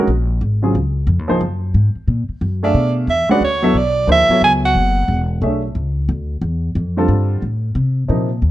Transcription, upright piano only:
0.62 0.73 C#3 medium
0.62 0.73 F#3 medium
0.62 0.73 C4 medium
0.62 0.73 F4 medium
0.62 0.74 G#4 medium
1.28 1.39 F3 medium
1.28 1.39 A#3 medium
1.28 1.40 D#4 medium
1.28 1.40 G#4 medium
1.28 1.40 C5 medium
2.63 3.06 A3 medium
2.63 3.06 D4 medium
2.63 3.06 G#4 medium
2.63 3.06 E5 medium
2.63 3.06 F5 medium
3.29 3.40 G#3 medium
3.29 3.40 C#4 medium
3.29 3.41 F#4 medium
3.29 3.41 B4 medium
3.29 3.41 D5 medium
3.62 3.73 F#3 medium
3.62 3.74 B3 medium
3.62 3.74 E4 medium
3.62 3.74 A4 medium
3.62 3.74 E5 medium
4.07 4.27 F3 medium
4.07 4.27 A#3 medium
4.07 4.27 D#4 medium
4.07 4.27 G#4 medium
4.07 4.28 C5 medium
4.30 5.01 F#3 medium
4.30 5.01 B3 medium
4.30 5.01 E4 medium
4.30 5.02 A4 medium
4.30 5.02 C#5 medium
5.42 5.61 A3 medium
5.42 5.61 D4 soft
5.42 5.61 G#4 soft
5.42 5.62 C#5 soft
5.42 5.62 E5 medium
6.97 7.40 D3 medium
6.97 7.40 G3 medium
6.97 7.40 C4 medium
6.97 7.40 F4 medium
6.97 7.41 A4 medium
8.08 8.28 C3 medium
8.08 8.28 F3 medium
8.08 8.28 A#3 medium
8.08 8.28 D#4 medium

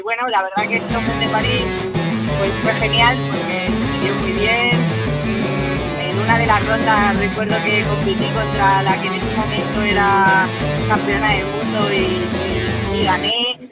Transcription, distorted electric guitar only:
0.90 1.06 A2 medium
0.90 1.07 A3 loud
1.07 1.41 C#3 medium
1.07 1.42 C#4 loud
1.41 1.58 A2 medium
1.41 1.59 A3 loud
1.58 1.75 F#3 medium
1.58 1.76 F#4 loud
1.77 muted distorted electric guitar stroke medium
1.94 2.11 E3 medium
1.94 2.11 E4 medium
2.11 2.27 A2 medium
2.11 2.28 A3 medium
2.28 2.45 D3 loud
2.28 2.45 D4 loud
2.45 2.62 A2 loud
2.45 2.63 A3 loud
2.63 3.32 C#3 medium
2.63 3.33 C#4 loud
3.33 3.49 E3 medium
3.33 3.50 E4 loud
3.50 3.67 F#3 medium
3.50 3.68 F#4 medium
3.68 3.85 A2 loud
3.68 3.86 A3 loud
3.85 4.19 C#3 medium
3.85 4.19 C#4 loud
4.19 4.36 A2 medium
4.19 4.37 A3 loud
4.36 4.53 F#3 medium
4.36 4.54 F#4 loud
4.54 muted distorted electric guitar stroke medium
4.71 4.88 E3 medium
4.71 4.89 E4 medium
4.89 5.06 A2 medium
4.89 5.06 A3 medium
5.06 5.23 D3 loud
5.06 5.24 D4 loud
5.24 5.39 A2 medium
5.24 5.40 A3 loud
5.40 5.75 C#3 loud
5.40 5.75 C#4 loud
5.76 6.10 D3 medium
5.76 6.10 D4 loud
6.11 6.28 A2 medium
6.11 6.28 A3 loud
6.29 6.45 D3 medium
6.29 6.46 D4 medium
6.46 6.62 A2 loud
6.46 6.63 A3 loud
6.63 6.97 C#3 medium
6.63 6.97 C#4 loud
6.98 7.14 A2 medium
6.98 7.15 A3 loud
7.15 7.31 F#3 loud
7.15 7.32 F#4 loud
7.33 muted distorted electric guitar stroke medium
7.50 7.66 E3 medium
7.50 7.66 E4 loud
7.67 7.83 A2 medium
7.67 7.84 A3 medium
7.84 8.01 D3 loud
7.84 8.01 D4 loud
8.02 8.18 A2 loud
8.02 8.19 A3 loud
8.19 8.87 C#3 medium
8.19 8.88 C#4 loud
8.87 9.04 E3 medium
8.87 9.05 E4 loud
9.04 9.21 F#3 medium
9.04 9.21 F#4 medium
9.21 9.39 A2 loud
9.21 9.40 A3 loud
9.39 9.73 C#3 medium
9.39 9.74 C#4 loud
9.74 9.90 A2 medium
9.74 9.90 A3 loud
9.91 10.07 F#3 loud
9.91 10.08 F#4 loud
10.09 muted distorted electric guitar stroke medium
10.26 10.42 E3 medium
10.26 10.43 E4 medium
10.42 10.59 A2 medium
10.42 10.60 A3 medium
10.60 10.77 D3 medium
10.60 10.77 D4 loud
10.77 10.94 A2 medium
10.77 10.94 A3 loud
10.94 11.28 C#3 loud
10.94 11.29 C#4 loud
11.28 11.62 D3 loud
11.28 11.63 D4 loud
11.62 11.80 A2 medium
11.62 11.80 A3 medium
11.80 11.97 D3 medium
11.80 11.98 D4 medium
11.98 12.32 A2 medium
11.98 12.32 A3 loud
12.32 12.49 C#3 loud
12.32 12.50 C#4 loud
12.50 12.84 A2 medium
12.50 12.84 A3 medium
12.84 13.01 G3 medium
12.84 13.02 G4 medium
13.02 13.33 D3 medium
13.02 13.33 D4 medium

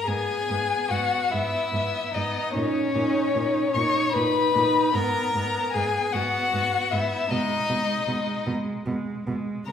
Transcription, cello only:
0.08 0.16 G#2 soft
0.50 0.58 G#2 soft
0.91 0.99 G#2 soft
1.33 1.41 G#2 soft
1.73 1.81 G#2 soft
2.15 2.23 G#2 soft
2.56 2.64 A#2 soft
2.95 3.03 A#2 soft
3.35 3.43 A#2 soft
3.75 3.83 A#2 soft
4.15 4.23 A#2 soft
4.55 4.63 A#2 soft
4.95 5.03 G#2 soft
5.35 5.43 G#2 soft
5.75 5.83 G#2 soft
6.14 6.22 G#2 soft
6.54 6.62 G#2 soft
6.93 7.01 G#2 soft
7.31 7.39 B2 soft
7.70 7.78 B2 soft
8.08 8.16 B2 soft
8.47 8.55 B2 soft
8.86 8.94 B2 soft
9.27 9.35 B2 soft
9.68 9.72 C#3 medium

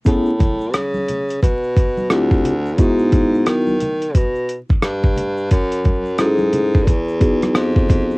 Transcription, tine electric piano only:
0.05 0.32 B3 medium
0.05 0.32 C#4 medium
0.05 0.32 E4 medium
0.05 0.33 G#4 medium
2.10 2.53 C4 medium
2.10 2.53 E4 medium
2.10 2.53 F4 medium
2.10 2.54 G4 medium
2.78 3.75 B3 medium
2.78 3.76 D#4 medium
2.78 3.76 E4 medium
2.78 3.76 F#4 medium
6.18 6.87 C#4 medium
6.18 6.88 E4 medium
6.18 6.28 F#4 medium
6.18 6.87 A4 medium
6.27 6.91 G#4 medium
7.20 8.18 B3 medium
7.20 8.18 D#4 medium
7.20 8.18 F#4 medium
7.20 8.18 G#4 medium

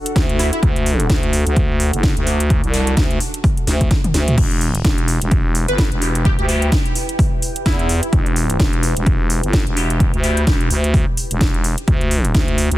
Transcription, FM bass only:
0.16 0.51 D2 loud
0.63 1.08 D2 loud
1.10 1.44 D2 loud
1.46 1.91 D2 medium
1.93 2.15 F#1 medium
2.17 2.62 D2 medium
2.64 2.95 C2 loud
2.97 3.19 D2 medium
3.67 3.89 D2 loud
4.14 4.36 D2 loud
4.38 4.83 E1 loud
4.85 5.19 E1 medium
5.21 5.66 E1 loud
5.68 5.90 G1 medium
5.92 6.37 E1 medium
6.39 6.71 D2 loud
7.66 8.01 E2 medium
8.13 8.58 E1 loud
8.60 8.94 E1 loud
8.97 9.41 E1 loud
9.43 9.65 G1 loud
9.67 10.12 E1 loud
10.14 10.45 D2 medium
10.47 10.69 E1 loud
10.70 11.05 D2 loud
11.31 11.76 E1 medium
11.88 12.33 D2 loud
12.35 12.69 D2 medium
12.71 12.77 D2 loud

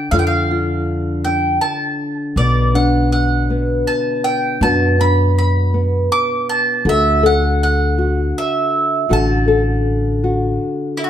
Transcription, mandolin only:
0.00 0.11 G5 medium
0.11 0.18 F5 medium
0.19 0.26 G5 medium
0.27 1.21 F5 medium
1.25 1.61 G5 medium
1.61 2.14 A5 medium
2.37 2.75 D5 medium
2.75 3.09 F#5 medium
3.12 3.87 F#5 medium
3.87 4.24 A5 medium
4.24 4.62 G5 medium
4.63 5.00 A5 medium
5.01 5.37 B5 medium
5.38 6.12 B5 medium
6.12 6.49 D6 loud
6.49 6.84 A5 medium
6.89 7.26 E5 medium
7.26 7.62 F#5 medium
7.63 8.39 F#5 medium
8.38 9.14 E5 medium
9.13 10.57 A5 medium
10.97 11.04 E4 medium
11.04 11.09 F#4 medium

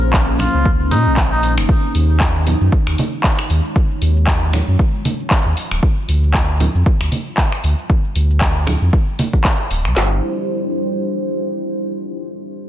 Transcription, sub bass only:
0.00 0.48 A#1 loud
0.54 0.93 C#2 loud
0.91 1.07 A#2 medium
1.06 1.59 A#1 medium
1.58 1.66 F1 medium
1.95 2.55 D#2 loud
2.61 2.69 F#2 loud
2.87 2.95 D#2 medium
3.50 3.61 D#2 medium
4.02 4.62 D#2 loud
4.68 4.76 F#2 loud
5.46 5.54 D#2 medium
5.71 5.80 D1 loud
6.09 6.69 D2 loud
6.75 6.83 F2 loud
7.01 7.09 D2 medium
7.64 7.74 D2 medium
8.15 8.76 D2 medium
8.82 8.90 F2 loud
9.71 9.87 D1 medium
9.85 9.94 C2 loud
9.96 10.21 G1 loud

